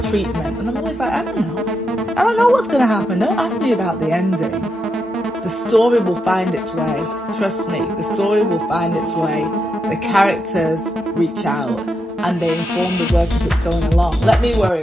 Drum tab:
CC |----------------|----------------|----------------|----------------|
HH |----------------|----------------|----------------|----------------|
CP |----------------|----------------|----------------|----------------|
BD |----------------|----------------|----------------|----------------|

CC |----------------|----------------|----------------|----------------|
HH |----------------|----------------|----------------|----------------|
CP |----------------|----------------|----------------|----------------|
BD |----------------|----------------|----------------|----------------|

CC |x---------------|
HH |xxoxxxoxxxoxxxox|
CP |----x-------x---|
BD |o---o---o---o---|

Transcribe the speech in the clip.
treatment. And I'm always like, I don't know. I don't know what's going to happen. Don't ask me about the ending. The story will find its way. Trust me, the story will find its way. The characters reach out and they inform the work as it's going along. Let me worry